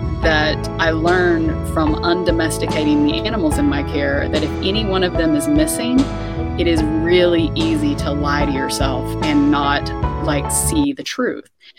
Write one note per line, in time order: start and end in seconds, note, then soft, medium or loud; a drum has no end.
0.00 0.20 E1 medium
0.00 0.23 A3 medium
0.00 0.25 E4 medium
0.00 3.48 F#4 medium
0.00 9.99 E5 medium
0.00 0.20 F#5 medium
0.00 3.48 C#6 medium
0.00 floor tom medium
0.23 0.81 A1 medium
0.23 0.64 A2 medium
0.23 0.64 E3 medium
0.23 0.65 G#3 medium
0.23 1.04 A3 medium
0.23 0.64 C#4 medium
0.23 0.62 E4 medium
0.23 1.85 G#4 medium
0.23 1.93 G#5 loud
0.23 kick loud
0.23 floor tom loud
0.64 1.05 G#3 soft
0.64 1.06 C#4 soft
0.64 1.05 E4 medium
0.64 1.46 E4 medium
0.85 1.43 A1 medium
0.85 floor tom medium
1.05 1.88 A2 medium
1.05 1.87 E3 medium
1.05 2.72 G#3 medium
1.05 1.86 A3 medium
1.05 1.88 C#4 medium
1.05 1.89 E4 medium
1.05 snare loud
1.46 2.04 E2 loud
1.46 2.27 E4 medium
1.46 floor tom medium
1.67 floor tom medium
1.87 2.29 E3 medium
1.87 2.69 A3 medium
1.87 2.28 C#4 medium
1.87 2.27 E4 medium
1.87 2.66 A4 medium
1.87 2.66 A5 loud
1.87 kick medium
2.28 3.48 A1 medium
2.28 2.70 C#4 soft
2.28 2.70 E4 medium
2.28 3.10 E4 medium
2.28 kick medium
2.68 3.11 A2 medium
2.68 3.11 E3 medium
2.68 3.50 A3 medium
2.68 3.11 C#4 medium
2.68 3.09 E4 medium
2.68 3.48 A4 medium
2.68 3.51 A5 medium
2.68 snare loud
3.10 3.53 C#4 soft
3.10 3.52 E4 medium
3.10 3.51 E4 medium
3.10 floor tom medium
3.31 floor tom medium
3.51 4.09 E1 loud
3.51 3.93 E2 medium
3.51 3.93 B2 medium
3.51 4.32 E3 medium
3.51 3.93 E3 medium
3.51 3.93 G#3 medium
3.51 3.92 D4 medium
3.51 3.91 E4 medium
3.51 5.12 G#4 medium
3.51 6.75 B4 medium
3.51 5.11 G#5 loud
3.51 6.75 D6 medium
3.51 kick loud
3.51 floor tom loud
3.92 4.33 E3 soft
3.92 4.34 G#3 soft
3.92 4.74 B3 medium
3.92 4.34 D4 medium
3.92 4.34 E4 medium
4.13 4.74 E1 medium
4.13 floor tom medium
4.33 5.15 E2 medium
4.33 5.16 B2 medium
4.33 5.15 E3 medium
4.33 5.14 E3 medium
4.33 5.15 G#3 medium
4.33 5.16 D4 medium
4.33 5.17 E4 medium
4.33 snare loud
4.74 5.55 B1 loud
4.74 5.55 B3 medium
4.74 floor tom medium
5.15 5.56 E3 medium
5.15 5.96 E3 medium
5.15 5.56 G#3 medium
5.15 5.55 D4 medium
5.15 6.34 E4 medium
5.15 5.54 E4 medium
5.15 6.33 E5 medium
5.15 kick medium
5.55 5.94 F#1 medium
5.55 5.96 E3 soft
5.55 5.96 G#3 soft
5.55 6.37 B3 medium
5.55 5.97 D4 soft
5.55 5.96 E4 medium
5.55 kick medium
5.96 6.34 G#1 medium
5.96 6.37 E2 medium
5.96 6.37 B2 medium
5.96 6.76 E3 medium
5.96 6.38 E3 medium
5.96 6.37 G#3 loud
5.96 6.36 D4 medium
5.96 6.35 E4 medium
5.96 snare loud
6.36 6.78 E1 medium
6.36 6.77 E3 medium
6.36 6.77 G#3 medium
6.36 6.77 B3 medium
6.36 6.78 D4 medium
6.36 6.77 E4 medium
6.36 floor tom medium
6.57 floor tom medium
6.77 7.34 A1 loud
6.77 7.18 A2 medium
6.77 7.18 E3 medium
6.77 7.19 G#3 loud
6.77 7.58 A3 medium
6.77 7.18 C#4 medium
6.77 10.84 E4 medium
6.77 7.16 E4 medium
6.77 8.36 G#4 medium
6.77 8.36 G#5 medium
6.77 10.84 C#6 medium
6.77 kick loud
6.77 floor tom loud
7.18 7.59 G#3 soft
7.18 7.59 C#4 medium
7.18 7.58 E4 medium
7.18 7.98 E4 medium
7.38 7.95 A1 loud
7.38 floor tom medium
7.59 8.40 A2 medium
7.59 8.38 E3 medium
7.59 8.39 G#3 medium
7.59 8.39 A3 medium
7.59 8.41 C#4 medium
7.59 8.41 E4 loud
7.59 snare loud
7.99 8.56 E2 loud
7.99 8.80 E4 medium
7.99 floor tom medium
8.19 floor tom medium
8.40 8.81 G#3 medium
8.40 9.20 A3 medium
8.40 8.80 C#4 medium
8.40 8.79 E4 medium
8.40 8.47 A4 medium
8.40 8.47 A5 loud
8.40 kick medium
8.47 8.54 G#5 medium
8.55 9.18 A4 medium
8.55 9.21 A5 loud
8.80 9.99 A1 loud
8.80 9.21 C#4 soft
8.80 9.21 E4 medium
8.80 9.61 E4 medium
8.80 kick medium
9.20 9.61 A2 medium
9.20 9.62 E3 medium
9.20 10.00 A3 medium
9.20 9.61 C#4 medium
9.20 9.60 E4 medium
9.20 9.60 A4 medium
9.20 9.63 A5 medium
9.20 snare loud
9.61 10.02 G#3 soft
9.61 10.02 C#4 medium
9.61 10.02 E4 medium
9.61 10.01 G#4 medium
9.61 10.01 G#5 loud
9.61 floor tom medium
9.82 floor tom medium
10.02 10.60 D2 loud
10.02 10.43 D3 medium
10.02 10.84 D3 medium
10.02 10.44 A3 medium
10.02 10.43 C#4 medium
10.02 10.41 F#4 medium
10.02 10.41 B4 medium
10.02 10.84 C#5 medium
10.02 10.84 F#5 medium
10.02 10.44 B5 loud
10.02 kick loud
10.02 floor tom loud
10.42 10.84 A3 medium
10.42 10.82 A3 soft
10.42 10.83 C#4 soft
10.42 10.84 F#4 medium
10.42 10.84 A4 medium
10.42 10.84 A5 medium
10.64 10.84 D2 medium
10.64 floor tom medium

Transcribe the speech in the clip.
that I learned from undomesticating the animals in my care that if any one of them is missing, it is really easy to lie to yourself and not like see the truth.